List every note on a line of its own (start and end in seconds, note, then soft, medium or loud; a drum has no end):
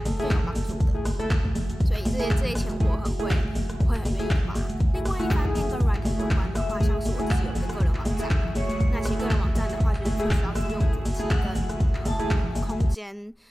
0.00 12.95 F#4 medium
0.00 12.95 E5 medium
0.00 12.95 G#5 medium
0.05 0.22 F#1 loud
0.05 1.05 A4 medium
0.05 open hi-hat loud
0.05 high conga medium
0.05 cabasa medium
0.20 0.37 A3 medium
0.20 0.37 E4 medium
0.20 0.37 G#4 medium
0.20 closed hi-hat medium
0.20 cabasa soft
0.30 kick loud
0.30 clap loud
0.30 closed hi-hat medium
0.30 cabasa soft
0.44 low conga medium
0.55 0.72 F#1 medium
0.55 open hi-hat loud
0.55 cabasa medium
0.69 closed hi-hat medium
0.69 high conga medium
0.69 cabasa soft
0.80 kick loud
0.80 closed hi-hat medium
0.80 cabasa soft
0.94 1.04 A3 medium
0.94 1.04 E4 medium
0.94 1.04 G#4 medium
1.05 1.22 F#1 medium
1.05 cross-stick medium
1.05 open hi-hat loud
1.05 cabasa medium
1.19 1.29 A3 medium
1.19 1.29 E4 medium
1.19 1.29 A4 loud
1.19 closed hi-hat medium
1.19 cabasa soft
1.30 kick loud
1.30 clap loud
1.30 closed hi-hat medium
1.30 cabasa soft
1.44 kick medium
1.44 high conga medium
1.55 1.72 F#1 medium
1.55 open hi-hat loud
1.55 low conga medium
1.55 cabasa medium
1.70 closed hi-hat medium
1.70 cabasa soft
1.80 kick loud
1.80 closed hi-hat medium
1.80 cabasa soft
1.95 clap soft
2.05 2.22 F#1 loud
2.05 open hi-hat loud
2.05 high conga loud
2.05 cabasa medium
2.19 2.37 A3 medium
2.19 2.37 E4 medium
2.19 2.37 G#4 loud
2.19 closed hi-hat medium
2.19 cabasa soft
2.30 kick loud
2.30 clap loud
2.30 closed hi-hat medium
2.30 cabasa soft
2.45 low conga medium
2.55 2.72 F#1 medium
2.55 cross-stick medium
2.55 open hi-hat loud
2.55 cabasa medium
2.69 closed hi-hat medium
2.69 high conga medium
2.69 cabasa soft
2.80 2.93 A3 loud
2.80 2.93 E4 medium
2.80 2.93 G#4 loud
2.80 kick loud
2.80 closed hi-hat medium
2.80 cabasa soft
3.05 3.22 F#1 medium
3.05 open hi-hat loud
3.05 cabasa medium
3.19 3.37 A3 medium
3.19 3.37 E4 medium
3.19 3.37 G#4 medium
3.19 closed hi-hat medium
3.19 cabasa soft
3.30 kick loud
3.30 clap loud
3.30 closed hi-hat medium
3.30 cabasa soft
3.44 high conga medium
3.55 3.72 F#1 medium
3.55 open hi-hat loud
3.55 low conga medium
3.55 cabasa medium
3.69 cross-stick medium
3.69 closed hi-hat medium
3.69 cabasa soft
3.80 kick loud
3.80 closed hi-hat medium
3.80 cabasa soft
3.95 clap soft
4.05 4.22 F#1 loud
4.05 open hi-hat loud
4.05 high conga medium
4.05 cabasa medium
4.19 4.37 A3 medium
4.19 4.37 E4 medium
4.19 4.37 G#4 loud
4.19 closed hi-hat soft
4.19 cabasa soft
4.30 kick loud
4.30 clap loud
4.30 closed hi-hat medium
4.30 cabasa soft
4.44 low conga medium
4.55 4.72 F#1 medium
4.55 open hi-hat loud
4.55 cabasa medium
4.70 closed hi-hat medium
4.70 high conga medium
4.70 cabasa soft
4.80 kick loud
4.80 closed hi-hat medium
4.80 cabasa soft
4.95 5.04 A3 medium
4.95 5.04 E4 medium
4.95 5.04 G#4 medium
5.05 5.22 F#1 medium
5.05 cross-stick medium
5.05 open hi-hat loud
5.05 cabasa medium
5.19 5.37 A3 medium
5.19 5.37 E4 medium
5.19 5.37 F#4 loud
5.19 closed hi-hat medium
5.19 cabasa soft
5.30 5.77 G#4 loud
5.30 kick loud
5.30 clap loud
5.30 closed hi-hat medium
5.30 cabasa soft
5.44 6.16 A3 medium
5.44 6.16 E4 medium
5.44 6.16 G#4 medium
5.44 kick medium
5.44 high conga loud
5.55 5.72 F#1 medium
5.55 open hi-hat loud
5.55 low conga medium
5.55 cabasa medium
5.70 closed hi-hat medium
5.70 cabasa soft
5.80 12.95 A3 medium
5.80 12.95 E4 medium
5.80 12.95 F#4 medium
5.80 12.95 G#4 medium
5.80 kick loud
5.80 closed hi-hat medium
5.80 cabasa soft
5.95 clap soft
6.05 6.22 F#1 loud
6.05 open hi-hat loud
6.05 high conga medium
6.05 cabasa medium
6.20 6.37 A3 medium
6.20 6.37 E4 medium
6.20 6.37 G#4 medium
6.20 closed hi-hat soft
6.20 cabasa soft
6.30 kick loud
6.30 clap loud
6.30 closed hi-hat medium
6.30 cabasa soft
6.45 low conga medium
6.55 6.72 F#1 medium
6.55 6.74 E5 loud
6.55 cross-stick medium
6.55 open hi-hat loud
6.55 cabasa medium
6.69 closed hi-hat medium
6.69 high conga medium
6.69 cabasa soft
6.80 6.93 A3 loud
6.80 6.93 E4 medium
6.80 6.93 G#4 loud
6.80 kick loud
6.80 closed hi-hat medium
6.80 cabasa soft
7.05 7.22 F#1 medium
7.05 open hi-hat loud
7.05 cabasa medium
7.19 7.37 A3 medium
7.19 7.37 E4 medium
7.19 7.37 G#4 medium
7.19 closed hi-hat medium
7.19 cabasa soft
7.30 7.49 F#5 loud
7.30 kick loud
7.30 clap loud
7.30 closed hi-hat medium
7.30 cabasa soft
7.44 high conga medium
7.55 7.72 F#1 medium
7.55 open hi-hat medium
7.55 low conga medium
7.55 cabasa medium
7.69 cross-stick medium
7.69 closed hi-hat medium
7.69 cabasa soft
7.80 kick loud
7.80 closed hi-hat medium
7.80 cabasa soft
7.95 clap soft
8.05 8.22 F#1 loud
8.05 open hi-hat loud
8.05 high conga medium
8.05 cabasa medium
8.19 8.37 A3 medium
8.19 8.37 E4 medium
8.19 8.37 G#4 medium
8.19 8.26 E5 medium
8.19 closed hi-hat medium
8.19 cabasa soft
8.30 8.39 E5 medium
8.30 kick loud
8.30 clap loud
8.30 closed hi-hat medium
8.30 cabasa soft
8.44 low conga medium
8.55 8.72 F#1 medium
8.55 9.05 C#5 loud
8.55 open hi-hat medium
8.55 cabasa medium
8.69 closed hi-hat medium
8.69 high conga medium
8.69 cabasa soft
8.80 kick loud
8.80 closed hi-hat medium
8.80 cabasa soft
8.94 9.04 A3 medium
8.94 9.04 E4 medium
8.94 9.04 G#4 medium
9.05 9.22 F#1 medium
9.05 cross-stick medium
9.05 open hi-hat loud
9.05 cabasa medium
9.19 9.29 A3 medium
9.19 9.29 E4 medium
9.19 9.29 A4 loud
9.19 closed hi-hat medium
9.19 cabasa soft
9.30 kick loud
9.30 clap loud
9.30 closed hi-hat medium
9.30 cabasa soft
9.44 kick medium
9.44 high conga medium
9.55 9.72 F#1 medium
9.55 open hi-hat medium
9.55 low conga medium
9.55 cabasa medium
9.70 closed hi-hat medium
9.70 cabasa soft
9.80 kick loud
9.80 closed hi-hat medium
9.80 cabasa soft
9.95 clap soft
10.05 10.22 F#1 loud
10.05 open hi-hat loud
10.05 high conga medium
10.05 cabasa medium
10.19 10.37 A3 medium
10.19 10.37 E4 medium
10.19 10.37 G#4 loud
10.19 closed hi-hat medium
10.19 cabasa soft
10.30 kick loud
10.30 clap loud
10.30 closed hi-hat medium
10.30 cabasa soft
10.45 low conga medium
10.55 10.72 F#1 medium
10.55 10.74 E5 medium
10.55 cross-stick medium
10.55 open hi-hat medium
10.55 cabasa medium
10.69 closed hi-hat medium
10.69 high conga medium
10.69 cabasa soft
10.80 10.93 A3 loud
10.80 10.93 E4 medium
10.80 10.93 G#4 loud
10.80 kick loud
10.80 closed hi-hat medium
10.80 cabasa soft
11.05 11.22 F#1 medium
11.05 open hi-hat loud
11.05 cabasa medium
11.19 11.37 A3 medium
11.19 11.37 E4 medium
11.19 11.37 G#4 medium
11.19 closed hi-hat medium
11.19 cabasa soft
11.30 11.49 F#5 loud
11.30 kick loud
11.30 clap loud
11.30 closed hi-hat medium
11.30 cabasa soft
11.45 high conga medium
11.55 11.72 F#1 medium
11.55 open hi-hat medium
11.55 low conga medium
11.55 cabasa medium
11.70 cross-stick medium
11.70 closed hi-hat medium
11.70 cabasa soft
11.80 kick loud
11.80 closed hi-hat medium
11.80 cabasa soft
11.95 clap soft
12.05 12.22 F#1 loud
12.05 12.14 A5 medium
12.05 open hi-hat loud
12.05 high conga medium
12.05 cabasa medium
12.19 12.37 A3 medium
12.19 12.37 E4 medium
12.19 12.37 G#4 medium
12.19 12.26 A5 medium
12.19 closed hi-hat medium
12.19 cabasa soft
12.30 kick loud
12.30 clap loud
12.30 closed hi-hat medium
12.30 cabasa soft
12.44 low conga medium
12.55 12.72 F#1 medium
12.55 open hi-hat loud
12.55 cabasa medium
12.69 closed hi-hat medium
12.69 high conga medium
12.69 cabasa soft
12.80 kick loud
12.80 closed hi-hat medium
12.80 cabasa soft